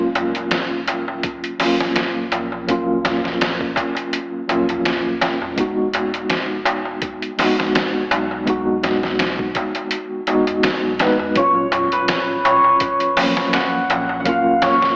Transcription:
Already playing: D#1 F#3 A#3 C#4 F4
0.15 closed hi-hat, darbuka tek, darbuka dum
0.35 closed hi-hat, darbuka tek
0.51 snare, closed hi-hat, darbuka tek
0.87 closed hi-hat, darbuka tek
1.08 darbuka tek
1.23 kick, closed hi-hat, darbuka tek
1.44 closed hi-hat
1.59 D#1 F#3 A#3 C#4, snare, open hi-hat, darbuka tek
1.63 F4
1.80 snare, darbuka tek
1.96 snare, closed hi-hat, darbuka tek
2.32 A#1, closed hi-hat, darbuka tek
2.52 darbuka tek
2.67 F#3 A#3 C#4 F4, kick, closed hi-hat, darbuka tek
3.05 snare, closed hi-hat, darbuka tek, darbuka dum
3.24 snare, darbuka tek
3.41 snare, closed hi-hat, darbuka tek
3.61 kick
3.76 kick, closed hi-hat, darbuka tek
3.95 closed hi-hat, darbuka tek
4.13 closed hi-hat, darbuka tek
4.48 A#1 F#3 A#3 C#4, closed hi-hat, darbuka tek
4.52 F4
4.69 closed hi-hat, darbuka tek, darbuka dum
4.85 snare, closed hi-hat, darbuka tek
5.21 D#1, snare, closed hi-hat, darbuka tek
5.42 darbuka tek, darbuka dum
5.56 E1 G#3 B3 D#4, kick, closed hi-hat, darbuka tek
5.61 F#4
5.93 closed hi-hat, darbuka tek, darbuka dum
6.14 closed hi-hat, darbuka tek
6.30 snare, closed hi-hat, darbuka tek
6.65 closed hi-hat, darbuka tek
6.85 darbuka tek
7.02 kick, closed hi-hat, darbuka tek
7.22 closed hi-hat
7.37 E1 G#3 B3 D#4 F#4, snare, open hi-hat, darbuka tek
7.59 snare, darbuka tek
7.75 snare, closed hi-hat, darbuka tek
8.11 B1, closed hi-hat, darbuka tek
8.31 darbuka tek
8.45 G#3 B3 D#4, kick, closed hi-hat, darbuka tek
8.50 F#4
8.83 snare, closed hi-hat, darbuka tek, darbuka dum
9.03 snare, darbuka tek
9.19 snare, closed hi-hat, darbuka tek
9.39 kick
9.55 kick, closed hi-hat, darbuka tek
9.75 closed hi-hat, darbuka tek
9.91 closed hi-hat, darbuka tek
10.27 G#3 B3 D#4 F#4, closed hi-hat, darbuka tek
10.47 closed hi-hat, darbuka tek, darbuka dum
10.63 snare, closed hi-hat, darbuka tek
10.84 B1
10.99 G#1 G#3 B3 D#4 B4, snare, closed hi-hat, darbuka tek
11.19 darbuka tek, darbuka dum
11.35 D#1 A#2 F#3 C#4 C#5, kick, closed hi-hat, darbuka tek
11.39 F4
11.72 closed hi-hat, darbuka tek, darbuka dum
11.92 B4, closed hi-hat, darbuka tek
12.08 snare, closed hi-hat, darbuka tek
12.45 C#5, closed hi-hat, darbuka tek
12.64 darbuka tek
12.80 kick, closed hi-hat, darbuka tek
13.00 closed hi-hat
13.16 D#1 F#3 A#3 C#4, snare, open hi-hat, darbuka tek
13.20 F3
13.37 snare, darbuka tek
13.53 F#5, snare, closed hi-hat, darbuka tek
13.89 A#1, closed hi-hat, darbuka tek
14.09 darbuka tek
14.20 F#5
14.25 F#3 A#3 C#4 F5, kick, closed hi-hat, darbuka tek
14.29 F4
14.62 C#5, snare, closed hi-hat, darbuka tek, darbuka dum
14.82 snare, darbuka tek

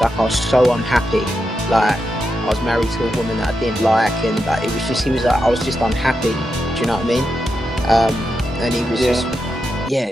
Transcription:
0.02 A1 A2 E3 A3 A4, kick, closed hi-hat
0.33 A1 E3 A3 C#5, kick, closed hi-hat
0.64 A1 A2 E3 A3 C#5, snare, closed hi-hat
0.95 E3 A3, kick, closed hi-hat
1.26 F#2 A2 E3 A3 A4, closed hi-hat
1.57 A1 E3 A3, closed hi-hat
1.73 G#4
1.88 A1 A2 E3 A3 A4, snare, closed hi-hat
2.20 A1 E3 A3 C#5, closed hi-hat
2.50 A1 A2 E3 A3 B4, kick, closed hi-hat
2.81 A1 E3 A3, kick, closed hi-hat
2.85 B4
3.13 A1 A2 E3 A3 E5, snare, closed hi-hat
3.44 E3 A3, kick, closed hi-hat
3.75 F#2 A2 E3 A3 E5, closed hi-hat
4.06 A1 E3 A3, closed hi-hat
4.37 A1 A2 E3 A3 E5, snare, closed hi-hat
4.68 A1 E3 A3, closed hi-hat
4.98 E1 E2 B2 E3 G#5, kick, closed hi-hat
5.15 snare
5.30 E1 B2 E3 F#5, kick, closed hi-hat
5.60 E1 E2 B2 E3 E5, snare, closed hi-hat
5.91 B2 E3, kick, closed hi-hat
6.21 D2 E2 B2 E3 C#5, closed hi-hat
6.53 E1 B2 E3, closed hi-hat
6.84 E1 E2 B2 E3, snare, closed hi-hat
7.15 E1 B2 E3 B4, closed hi-hat
7.46 E1 E2 B2 E3 B4, kick, closed hi-hat
7.77 E1 B2 E3 D5, kick, closed hi-hat
8.07 E1 E2 B2 E3, snare, closed hi-hat
8.39 B2 E3 E5, kick, closed hi-hat
8.69 D2 E2 B2, closed hi-hat
8.74 E3 E5
9.01 E1 E3, closed hi-hat
9.05 B2
9.31 E1 E2 B2, snare, closed hi-hat
9.36 E3 B4
9.62 G#1 B2 E3, closed hi-hat

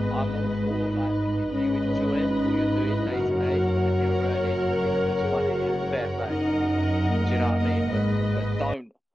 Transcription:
Already playing: G#1 G#2 G#3 B4 D#5
0.70 D#4
1.49 G#1 G#2 C#4 B4 D#5
2.29 D#4
2.83 E4
3.10 F#1 F#2 F#4 A#4 C#5 F#5
4.71 A#4
5.23 G#4
5.49 F#4
6.29 F#1 F#2 D#4 A#4 D#5 F#5
7.09 A#3
7.90 G#1 G#2 G#3 B4 D#5
8.70 D#5

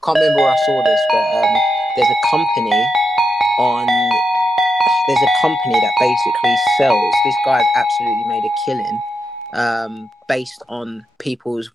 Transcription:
0.15 D#5
0.38 G5
0.86 D#5
1.10 A#5
1.43 G#5
1.55 G5
2.02 G#5
2.24 A#5
2.72 F#5
2.95 G#5
3.18 A#5
3.41 G#5
3.88 F#5
4.11 A#5
4.58 F#5
4.80 A#5
5.16 G#5
5.27 F#5
5.74 G#5
5.97 A#5
6.44 F#5
6.67 G#5
6.90 A#5
7.13 G#5
7.60 G#5

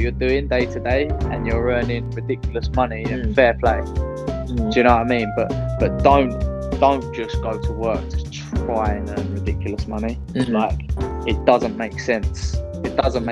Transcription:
Already playing: G#3 C#4 F#4 A#4
0.00 C2
0.29 closed hi-hat
0.59 F#1 F4 C#5, snare, closed hi-hat
0.90 F#4 D#5, kick, closed hi-hat
1.10 G#4 F5, kick
1.19 G1 G3 C4 F4, kick, closed hi-hat
1.25 A4
1.50 kick, closed hi-hat
1.82 A#1, snare, closed hi-hat
2.12 closed hi-hat
2.32 muted upright bass stroke
2.43 D2, kick, closed hi-hat
2.63 kick
2.74 kick, closed hi-hat
3.04 C2, snare, closed hi-hat
3.24 kick
3.35 closed hi-hat
3.63 D2 G3 C4, kick, closed hi-hat, shaker
3.67 F4 A4 D5
3.86 shaker
3.95 C5, kick, closed hi-hat, shaker
4.17 shaker
4.27 C2 E5, snare, closed hi-hat, high conga, shaker
4.47 shaker
4.57 F5, kick, closed hi-hat, low conga, shaker
4.77 muted upright bass stroke, shaker
4.88 A1, kick, closed hi-hat, shaker
5.08 shaker
5.19 F5, closed hi-hat, shaker
5.38 high conga, shaker
5.49 B1 E5, snare, closed hi-hat, shaker
5.69 shaker
5.78 C2 G3 C4, kick, closed hi-hat, low conga, shaker
5.82 F4 A#4 D#5
5.99 kick, shaker
6.11 kick, closed hi-hat, shaker
6.30 shaker
6.40 D5, kick, closed hi-hat, shaker
6.62 shaker
6.71 D#2 A#4, snare, closed hi-hat, high conga, shaker
6.91 shaker
7.01 closed hi-hat, low conga, shaker
7.21 muted upright bass stroke, shaker
7.33 C2, kick, closed hi-hat, shaker
7.52 shaker
7.63 kick, closed hi-hat, shaker
7.83 high conga, shaker
7.94 D2, snare, closed hi-hat, shaker
8.14 kick, shaker
8.25 closed hi-hat, low conga, shaker
8.45 shaker
8.53 D#2 G#3 C#4 F#4, kick, closed hi-hat
8.57 A#4, shaker
8.76 shaker
8.85 kick, closed hi-hat, shaker
9.07 shaker
9.17 F#2, snare, closed hi-hat, high conga, shaker
9.36 shaker
9.46 kick, closed hi-hat, low conga, shaker
9.67 muted upright bass stroke, shaker
9.78 C#2, kick, closed hi-hat, shaker
9.98 shaker
10.09 closed hi-hat, shaker
10.28 muted upright bass stroke, high conga, shaker
10.39 C#2, snare, closed hi-hat, shaker
10.59 shaker
10.70 kick, closed hi-hat, low conga, shaker
10.89 kick, shaker
10.97 D2 G3 C4 F4, kick, closed hi-hat
11.02 A4, shaker
11.21 shaker
11.29 kick, closed hi-hat, shaker
11.53 shaker
11.61 E2, snare, closed hi-hat, high conga, shaker
11.82 shaker
11.92 closed hi-hat, low conga, shaker
12.11 muted upright bass stroke, shaker
12.23 F2, kick, closed hi-hat, shaker
12.43 kick, shaker
12.54 F4 D5, kick, closed hi-hat, shaker
12.74 E4 C5, high conga, shaker
12.84 C#2 F4 D5, snare, closed hi-hat, shaker
13.03 C4 A4, kick, shaker
13.15 E4 C5, closed hi-hat, low conga, shaker

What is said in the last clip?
you're doing day to day and you're earning ridiculous money, then Mm. fair play. Mm. Do you know what I mean? But but don't don't just go to work to try and earn ridiculous money. Mm. Like it doesn't make sense. It doesn't Mm.